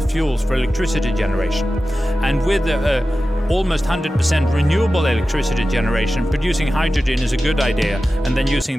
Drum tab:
HH |--------|--------|--------|--------|
SD |--------|--------|--------|--------|
BD |--------|--------|--------|--------|

HH |xxxxxxxx|
SD |----o---|
BD |o----o--|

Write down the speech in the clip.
fuels for electricity generation. And with uh, almost 100% renewable electricity generation, producing hydrogen is a good idea, and then using